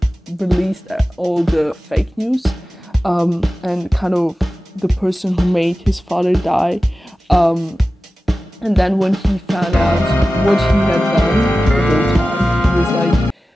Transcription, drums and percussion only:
0.02 kick medium
0.02 closed hi-hat medium
0.14 closed hi-hat soft
0.26 closed hi-hat medium
0.39 closed hi-hat soft
0.51 kick loud
0.51 snare loud
0.64 closed hi-hat soft
0.76 closed hi-hat soft
0.88 closed hi-hat soft
0.99 kick loud
0.99 closed hi-hat medium
1.12 closed hi-hat soft
1.24 closed hi-hat medium
1.36 snare soft
1.36 closed hi-hat soft
1.47 kick loud
1.47 snare medium
1.73 open hi-hat medium
1.84 closed hi-hat soft
1.96 kick medium
1.96 closed hi-hat medium
2.20 closed hi-hat medium
2.33 closed hi-hat soft
2.45 kick loud
2.45 snare loud
2.58 closed hi-hat soft
2.70 closed hi-hat soft
2.83 closed hi-hat soft
2.94 kick loud
2.94 closed hi-hat medium
3.19 closed hi-hat medium
3.32 closed hi-hat soft
3.43 kick loud
3.43 snare loud
3.56 closed hi-hat soft
3.68 open hi-hat medium
3.80 closed hi-hat soft
3.92 kick loud
3.92 closed hi-hat medium
4.04 closed hi-hat soft
4.16 closed hi-hat medium
4.29 closed hi-hat soft
4.41 kick medium
4.41 snare medium
4.53 closed hi-hat soft
4.65 closed hi-hat soft
4.78 closed hi-hat soft
4.89 kick loud
4.89 closed hi-hat medium
5.15 closed hi-hat medium
5.27 closed hi-hat soft
5.38 kick loud
5.38 snare loud
5.62 open hi-hat medium
5.74 closed hi-hat soft
5.86 kick medium
5.86 closed hi-hat medium
5.98 closed hi-hat soft
6.09 closed hi-hat medium
6.22 closed hi-hat soft
6.34 kick loud
6.34 snare loud
6.46 closed hi-hat soft
6.59 closed hi-hat soft
6.71 closed hi-hat soft
6.83 kick loud
6.83 closed hi-hat medium
7.07 closed hi-hat medium
7.20 closed hi-hat soft
7.31 kick medium
7.31 snare medium
7.44 closed hi-hat soft
7.56 open hi-hat medium
7.69 closed hi-hat soft
7.80 kick loud
7.80 closed hi-hat medium
8.04 closed hi-hat medium
8.16 closed hi-hat soft
8.28 kick medium
8.28 snare loud
8.52 closed hi-hat soft
8.65 closed hi-hat soft
8.76 kick loud
8.76 snare soft
9.01 snare medium
9.12 snare medium
9.24 kick medium
9.24 snare medium
9.49 snare medium
9.62 snare medium
9.73 kick loud
9.73 crash loud
9.85 closed hi-hat soft
9.97 closed hi-hat medium
10.09 closed hi-hat soft
10.22 kick loud
10.22 snare loud
10.34 closed hi-hat soft
10.46 open hi-hat medium
10.58 closed hi-hat medium
10.69 kick loud
10.69 closed hi-hat medium
10.82 closed hi-hat soft
10.93 closed hi-hat medium
11.05 closed hi-hat soft
11.17 kick loud
11.17 snare loud
11.30 closed hi-hat soft
11.42 closed hi-hat medium
11.54 closed hi-hat soft
11.66 kick loud
11.66 closed hi-hat medium
11.79 closed hi-hat soft
11.90 closed hi-hat medium
12.03 closed hi-hat soft
12.15 kick loud
12.15 snare loud
12.39 open hi-hat medium
12.52 closed hi-hat medium
12.64 kick loud
12.64 closed hi-hat medium
12.76 closed hi-hat soft
12.89 closed hi-hat medium
13.01 snare soft
13.01 closed hi-hat soft
13.13 kick loud
13.13 snare loud
13.25 closed hi-hat soft

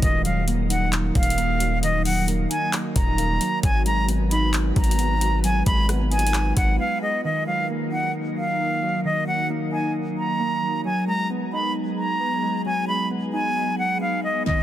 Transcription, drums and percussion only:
0.02 kick loud
0.02 closed hi-hat medium
0.25 closed hi-hat medium
0.48 closed hi-hat medium
0.70 closed hi-hat medium
0.93 clap loud
0.93 closed hi-hat medium
1.15 kick loud
1.15 closed hi-hat soft
1.23 closed hi-hat medium
1.30 closed hi-hat medium
1.38 closed hi-hat medium
1.60 closed hi-hat medium
1.83 closed hi-hat medium
2.05 open hi-hat medium
2.28 closed hi-hat medium
2.51 closed hi-hat medium
2.73 clap loud
2.73 closed hi-hat medium
2.96 kick loud
2.96 closed hi-hat medium
3.18 closed hi-hat medium
3.41 closed hi-hat medium
3.63 kick loud
3.63 closed hi-hat medium
3.86 closed hi-hat medium
4.09 closed hi-hat medium
4.31 closed hi-hat medium
4.54 clap loud
4.54 closed hi-hat medium
4.76 kick loud
4.76 closed hi-hat soft
4.84 closed hi-hat medium
4.91 closed hi-hat medium
4.99 closed hi-hat medium
5.21 closed hi-hat medium
5.44 closed hi-hat medium
5.66 kick loud
5.66 closed hi-hat medium
5.89 cross-stick medium
5.89 closed hi-hat medium
6.12 closed hi-hat soft
6.19 closed hi-hat medium
6.27 closed hi-hat medium
6.34 clap loud
6.34 closed hi-hat medium
6.57 kick loud
6.57 closed hi-hat medium

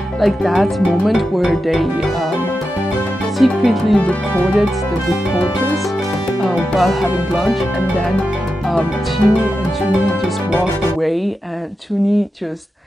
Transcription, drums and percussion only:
0.12 high conga soft
0.26 cowbell medium
0.26 high conga medium
0.26 low timbale medium
0.26 low agogo medium
0.41 high conga soft
0.41 low agogo medium
0.55 cowbell loud
0.55 high conga soft
0.55 low conga medium
0.55 low agogo loud
0.55 claves medium
0.70 cowbell medium
0.70 high conga soft
0.70 low conga medium
0.85 cowbell medium
0.85 high conga soft
0.85 low timbale medium
0.85 low agogo loud
0.85 claves medium
1.00 cowbell medium
1.00 high conga soft
1.00 low agogo medium
1.14 cowbell loud
1.14 high conga loud
1.14 high timbale loud
1.14 claves medium
1.43 cowbell loud
1.43 high conga loud
1.43 high timbale loud
1.43 claves loud
1.73 cowbell loud
1.73 high conga loud
1.73 high timbale loud
1.73 claves loud
2.02 cowbell medium
2.02 high conga medium
2.02 high timbale loud
2.02 claves medium
2.32 cowbell loud
2.32 high conga soft
2.32 low agogo loud
2.32 claves medium
2.47 high conga soft
2.61 cowbell medium
2.61 high conga loud
2.61 low timbale medium
2.61 low agogo medium
2.76 high conga soft
2.76 low agogo medium
2.90 cowbell loud
2.90 high conga soft
2.90 low conga medium
2.90 low agogo loud
2.90 claves medium
3.07 cowbell medium
3.07 high conga soft
3.21 cowbell medium
3.21 high conga soft
3.21 low timbale medium
3.21 low agogo loud
3.21 claves medium
3.35 cowbell medium
3.35 high conga soft
3.35 low agogo medium
3.50 cowbell loud
3.50 high conga soft
3.50 low agogo medium
3.64 high conga soft
3.64 low agogo loud
3.64 claves medium
3.80 cowbell medium
3.80 high conga loud
3.80 low timbale medium
3.94 high conga soft
3.94 low agogo medium
4.09 cowbell loud
4.09 high conga soft
4.09 low agogo medium
4.23 high conga soft
4.23 low agogo loud
4.23 claves medium
4.37 cowbell medium
4.37 high conga medium
4.37 low timbale medium
4.53 cowbell medium
4.53 high conga medium
4.53 low agogo medium
4.67 cowbell loud
4.67 high conga soft
4.67 low agogo loud
4.67 claves medium
4.82 high conga soft
4.96 cowbell medium
4.96 high conga loud
4.96 low timbale medium
4.96 low agogo loud
5.10 low agogo medium
5.25 cowbell loud
5.25 high conga soft
5.25 low conga medium
5.25 low agogo loud
5.25 claves medium
5.41 cowbell medium
5.41 high conga soft
5.41 low conga medium
5.55 cowbell medium
5.55 high conga soft
5.55 low timbale medium
5.55 low agogo loud
5.55 claves medium
5.69 cowbell medium
5.69 high conga soft
5.69 low agogo medium
5.84 cowbell loud
5.84 high bongo medium
5.84 high conga soft
5.84 low agogo medium
5.98 high conga soft
5.98 low agogo loud
5.98 claves medium
6.13 cowbell medium
6.13 low bongo medium
6.13 high conga loud
6.13 low timbale medium
6.28 low bongo loud
6.28 low agogo medium
6.43 cowbell loud
6.43 low bongo medium
6.43 high conga soft
6.43 low agogo medium
6.57 low bongo medium
6.57 high conga soft
6.57 low agogo loud
6.57 claves medium
6.73 cowbell medium
6.73 low bongo loud
6.73 high conga medium
6.73 low timbale medium
6.87 cowbell medium
6.87 low bongo medium
6.87 high conga medium
6.87 low agogo medium
7.02 cowbell loud
7.02 high conga soft
7.02 low agogo loud
7.02 claves medium
7.16 high conga soft
7.31 cowbell medium
7.31 high conga loud
7.31 low timbale medium
7.31 low agogo medium
7.46 low agogo medium
7.60 cowbell loud
7.60 high conga soft
7.60 low conga medium
7.60 low agogo loud
7.60 claves medium
7.75 cowbell medium
7.89 cowbell medium
7.89 high conga soft
7.89 low timbale medium
7.89 low agogo loud
7.89 claves medium
8.04 cowbell medium
8.04 high conga soft
8.04 low agogo medium
8.19 cowbell loud
8.19 high conga soft
8.19 low agogo medium
8.33 high conga soft
8.33 low agogo loud
8.33 claves medium
8.47 cowbell medium
8.47 high conga loud
8.47 low timbale medium
8.62 high conga soft
8.62 low agogo medium
8.77 cowbell loud
8.77 high conga soft
8.77 low agogo medium
8.92 high conga soft
8.92 low agogo loud
8.92 claves medium
9.06 cowbell medium
9.06 high conga medium
9.06 low timbale medium
9.20 cowbell medium
9.20 high conga medium
9.20 low agogo medium
9.35 cowbell loud
9.35 high conga soft
9.35 low agogo loud
9.35 claves medium
9.51 high conga soft
9.65 cowbell medium
9.65 high conga loud
9.65 low timbale medium
9.65 low agogo loud
9.80 low agogo medium
9.94 cowbell loud
9.94 high conga soft
9.94 low conga medium
9.94 low agogo loud
9.94 claves medium
10.08 cowbell medium
10.08 high conga soft
10.24 cowbell medium
10.24 high conga soft
10.24 low timbale medium
10.24 low agogo loud
10.24 claves medium
10.38 cowbell medium
10.38 high conga soft
10.38 low agogo medium
10.52 cowbell loud
10.52 high conga loud
10.52 high timbale loud
10.52 claves loud
10.67 cowbell loud
10.67 high conga loud
10.67 high timbale loud
10.67 claves loud
10.82 cowbell loud
10.82 high conga loud
10.82 high timbale loud
10.82 claves loud

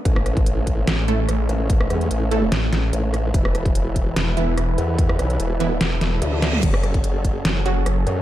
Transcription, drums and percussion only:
0.05 kick loud
0.05 closed hi-hat medium
0.16 cross-stick medium
0.26 cross-stick soft
0.26 closed hi-hat soft
0.37 kick loud
0.37 closed hi-hat soft
0.46 closed hi-hat medium
0.67 kick medium
0.67 closed hi-hat medium
0.87 snare loud
0.87 closed hi-hat medium
1.08 closed hi-hat medium
1.29 cross-stick medium
1.29 closed hi-hat medium
1.49 closed hi-hat medium
1.70 kick loud
1.70 closed hi-hat medium
1.81 cross-stick medium
1.90 cross-stick soft
1.90 closed hi-hat soft
2.01 closed hi-hat soft
2.11 closed hi-hat medium
2.31 closed hi-hat medium
2.52 snare loud
2.52 closed hi-hat medium
2.73 snare medium
2.73 closed hi-hat soft
2.93 closed hi-hat medium
3.14 cross-stick medium
3.14 closed hi-hat medium
3.34 kick loud
3.34 closed hi-hat medium
3.45 cross-stick medium
3.55 cross-stick medium
3.55 closed hi-hat medium
3.66 kick loud
3.66 closed hi-hat soft
3.75 closed hi-hat medium
3.96 kick medium
3.96 closed hi-hat medium
4.16 snare loud
4.16 closed hi-hat medium
4.37 closed hi-hat medium
4.58 cross-stick medium
4.58 closed hi-hat medium
4.78 closed hi-hat medium
4.98 kick loud
4.98 closed hi-hat medium
5.09 cross-stick medium
5.19 cross-stick medium
5.19 closed hi-hat medium
5.30 closed hi-hat soft
5.40 closed hi-hat medium
5.60 closed hi-hat medium
5.81 snare loud
5.81 closed hi-hat medium
6.01 snare medium
6.01 closed hi-hat medium
6.22 closed hi-hat medium
6.22 high tom medium
6.33 high tom medium
6.42 cross-stick medium
6.42 snare medium
6.42 closed hi-hat medium
6.53 mid tom medium
6.63 kick loud
6.63 closed hi-hat medium
6.63 crash medium
6.74 cross-stick medium
6.83 cross-stick medium
6.83 closed hi-hat medium
6.94 kick loud
6.94 closed hi-hat soft
7.04 closed hi-hat medium
7.24 kick medium
7.24 closed hi-hat medium
7.45 snare loud
7.45 closed hi-hat medium
7.66 closed hi-hat medium
7.86 cross-stick medium
7.86 closed hi-hat medium
8.07 closed hi-hat medium

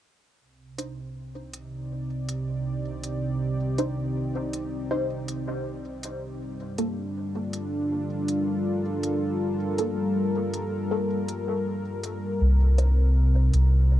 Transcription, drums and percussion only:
0.79 closed hi-hat soft
1.54 closed hi-hat soft
2.29 closed hi-hat soft
3.04 closed hi-hat soft
3.78 closed hi-hat soft
4.53 closed hi-hat soft
5.28 closed hi-hat soft
6.03 closed hi-hat soft
6.78 closed hi-hat soft
7.53 closed hi-hat soft
8.28 closed hi-hat soft
9.03 closed hi-hat soft
9.78 closed hi-hat soft
10.54 closed hi-hat soft
11.28 closed hi-hat soft
12.04 closed hi-hat soft
12.78 closed hi-hat soft
13.54 closed hi-hat soft

